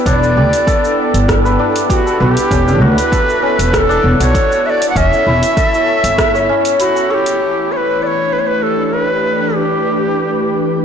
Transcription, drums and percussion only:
0.06 kick, closed hi-hat, cabasa
0.23 cabasa
0.53 closed hi-hat, cabasa
0.67 kick, closed hi-hat, cabasa
0.84 cabasa
1.14 closed hi-hat, cabasa
1.29 kick, cross-stick, closed hi-hat, cabasa
1.46 cabasa
1.76 closed hi-hat, cabasa
1.90 kick, closed hi-hat, cabasa
2.07 cabasa
2.37 closed hi-hat, cabasa
2.51 kick, closed hi-hat, cabasa
2.68 cabasa
2.98 closed hi-hat, cabasa
3.12 kick, closed hi-hat, cabasa
3.29 cabasa
3.59 closed hi-hat, cabasa
3.73 kick, cross-stick, closed hi-hat, cabasa
3.91 cabasa
4.21 closed hi-hat, cabasa
4.35 kick, closed hi-hat, cabasa
4.52 cabasa
4.82 closed hi-hat, cabasa
4.96 kick, closed hi-hat, cabasa
5.13 cabasa
5.43 closed hi-hat, cabasa
5.57 kick, closed hi-hat, cabasa
5.74 cabasa
6.04 closed hi-hat, cabasa
6.18 kick, cross-stick, closed hi-hat, cabasa
6.35 cabasa
6.65 closed hi-hat, cabasa
6.80 closed hi-hat, cabasa
6.97 cabasa
7.26 closed hi-hat, cabasa

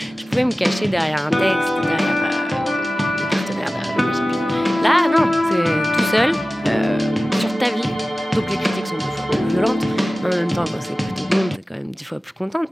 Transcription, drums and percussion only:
0.18 closed hi-hat
0.33 kick, closed hi-hat
0.51 closed hi-hat
0.65 cross-stick, snare, closed hi-hat
0.84 kick, closed hi-hat
0.99 snare, closed hi-hat
1.17 closed hi-hat
1.33 kick, closed hi-hat
1.50 closed hi-hat
1.67 closed hi-hat
1.83 kick, closed hi-hat
1.99 cross-stick, snare, closed hi-hat
2.17 closed hi-hat
2.32 closed hi-hat
2.50 kick, closed hi-hat
2.66 closed hi-hat
2.85 closed hi-hat
2.99 kick, closed hi-hat
3.18 closed hi-hat
3.32 cross-stick, snare, closed hi-hat
3.52 closed hi-hat
3.67 closed hi-hat
3.84 closed hi-hat
3.99 kick, closed hi-hat
4.17 closed hi-hat
4.33 closed hi-hat
4.50 kick, closed hi-hat
4.65 cross-stick, snare, closed hi-hat
4.83 closed hi-hat
4.99 closed hi-hat
5.16 kick, closed hi-hat
5.33 closed hi-hat
5.51 closed hi-hat
5.66 kick, closed hi-hat
5.84 closed hi-hat
5.98 cross-stick, snare, closed hi-hat
6.18 kick, closed hi-hat
6.32 snare, closed hi-hat
6.51 closed hi-hat
6.66 kick, closed hi-hat
6.83 closed hi-hat
7.00 closed hi-hat
7.16 kick, closed hi-hat
7.32 cross-stick, snare, closed hi-hat
7.50 closed hi-hat
7.65 closed hi-hat
7.83 kick, closed hi-hat
7.99 closed hi-hat
8.18 closed hi-hat
8.32 kick, closed hi-hat
8.51 closed hi-hat
8.65 cross-stick, snare, closed hi-hat
8.85 closed hi-hat
9.00 closed hi-hat
9.17 closed hi-hat
9.32 kick, closed hi-hat
9.50 closed hi-hat
9.66 closed hi-hat
9.83 kick, closed hi-hat
9.98 cross-stick, snare, closed hi-hat
10.16 closed hi-hat
10.32 closed hi-hat
10.49 kick, closed hi-hat
10.66 closed hi-hat
10.85 closed hi-hat
10.99 kick, closed hi-hat
11.18 closed hi-hat
11.31 cross-stick, snare, closed hi-hat
11.51 kick, closed hi-hat

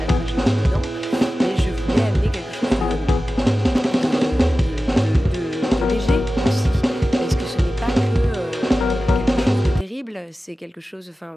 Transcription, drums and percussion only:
0.09 kick, ride
0.28 ride
0.38 snare
0.46 snare, ride
0.56 snare
0.65 kick, ride
0.75 kick
0.83 ride
1.03 ride
1.13 snare
1.21 snare, ride
1.40 snare, ride
1.50 ride
1.58 kick, ride
1.78 ride
1.88 snare
1.97 snare, ride
2.06 ride
2.15 kick, ride
2.26 kick
2.34 ride
2.53 ride
2.63 snare
2.72 snare, ride
2.91 ride
3.09 kick, ride
3.28 ride
3.38 snare
3.46 snare, ride
3.57 snare
3.65 snare, ride
3.75 snare, ride
3.84 snare, ride
3.93 snare, ride
4.03 snare, ride
4.12 snare, ride
4.21 snare, ride
4.39 snare, ride
4.59 kick, ride
4.78 ride
4.88 snare
4.96 snare, ride
5.06 ride
5.15 kick, ride
5.25 kick
5.34 ride
5.53 ride
5.62 snare
5.71 snare, ride
5.90 ride
6.08 kick, ride
6.27 ride
6.37 snare
6.46 snare, ride
6.57 snare
6.65 kick, ride
6.75 kick
6.83 snare, ride
6.94 snare
7.02 kick, ride
7.13 snare, ride
7.21 snare
7.31 kick, ride
7.40 snare, ride
7.50 ride
7.59 kick, ride
7.77 ride
7.88 snare
7.96 snare, ride
8.06 ride
8.16 kick, ride
8.24 kick
8.34 ride
8.53 ride
8.63 snare
8.71 snare, ride
8.90 ride
9.09 kick, ride
9.27 snare, ride
9.38 snare, ride
9.46 snare, ride
9.56 snare
9.65 kick, ride
9.75 kick

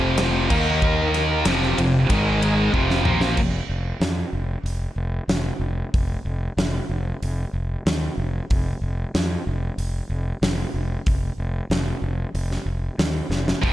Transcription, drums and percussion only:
0.18 snare, ride
0.50 kick, crash
0.82 kick
1.14 snare, ride
1.45 snare, ride
1.62 snare
1.78 ride
2.10 kick, ride
2.42 ride
2.74 kick
2.90 snare
3.05 mid tom
3.21 snare
3.37 kick, crash
4.01 snare, open hi-hat
4.66 open hi-hat
5.29 snare, open hi-hat
5.94 kick, open hi-hat
6.58 snare, open hi-hat
7.23 open hi-hat
7.87 snare, open hi-hat
8.50 kick, open hi-hat
9.15 snare, open hi-hat
9.79 open hi-hat
10.43 snare, open hi-hat
11.06 kick, open hi-hat
11.71 snare, open hi-hat
12.35 open hi-hat
12.51 snare
12.99 snare, open hi-hat
13.31 snare
13.48 snare
13.63 kick, open hi-hat

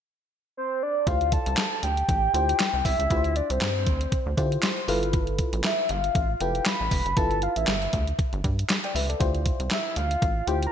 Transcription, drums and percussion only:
1.07 kick, closed hi-hat
1.21 closed hi-hat
1.32 kick, closed hi-hat
1.46 closed hi-hat
1.57 snare, clap, closed hi-hat
1.83 closed hi-hat
1.97 closed hi-hat
2.09 kick, closed hi-hat
2.34 closed hi-hat
2.49 closed hi-hat
2.60 snare, clap, closed hi-hat
2.85 kick, open hi-hat
3.00 closed hi-hat
3.10 kick, closed hi-hat
3.24 closed hi-hat
3.36 closed hi-hat
3.50 closed hi-hat
3.61 snare, clap, closed hi-hat
3.87 kick, closed hi-hat
4.01 closed hi-hat
4.12 kick, closed hi-hat
4.37 kick, closed hi-hat
4.52 closed hi-hat
4.62 snare, clap, closed hi-hat
4.88 open hi-hat
5.03 closed hi-hat
5.13 kick, closed hi-hat
5.27 closed hi-hat
5.39 kick, closed hi-hat
5.53 closed hi-hat
5.64 snare, clap, closed hi-hat
5.89 closed hi-hat
6.04 closed hi-hat
6.15 kick, closed hi-hat
6.41 closed hi-hat
6.55 closed hi-hat
6.65 snare, clap, closed hi-hat
6.91 kick, open hi-hat
7.06 closed hi-hat
7.17 kick, closed hi-hat
7.31 closed hi-hat
7.42 closed hi-hat
7.56 closed hi-hat
7.67 snare, clap, closed hi-hat
7.82 closed hi-hat
7.93 kick, closed hi-hat
8.07 closed hi-hat
8.19 kick, closed hi-hat
8.33 closed hi-hat
8.44 kick, closed hi-hat
8.59 closed hi-hat
8.69 snare, clap, closed hi-hat
8.84 closed hi-hat
8.96 open hi-hat
9.10 closed hi-hat
9.20 kick, closed hi-hat
9.35 closed hi-hat
9.46 kick, closed hi-hat
9.60 closed hi-hat
9.71 snare, clap, closed hi-hat
9.96 closed hi-hat
10.11 closed hi-hat
10.22 kick, closed hi-hat
10.47 closed hi-hat
10.63 closed hi-hat

